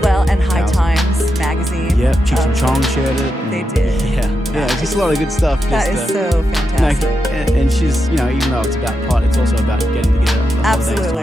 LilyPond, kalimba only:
\new Staff \with { instrumentName = "Kalimba" } { \time 4/4 \key f \minor \tempo 4 = 129 bes'2~ bes'8 aes'4. | r4 bes'4 r2 | bes'2~ bes'8 aes'4. | r4 g'4 r4 bes'8 c''8 |
bes'2~ bes'8 aes'4. | r4 bes'4 r2 | }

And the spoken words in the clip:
Well, and High Times magazine. Yep. Cheech uh, and Chong it- shared it. and- They did. Yeah. Yeah. It's just a lot of good stuff. Just, That is uh, so fantastic. and and she's, you know, even though it's about pot, it's also about getting together at the holidays Absolutely.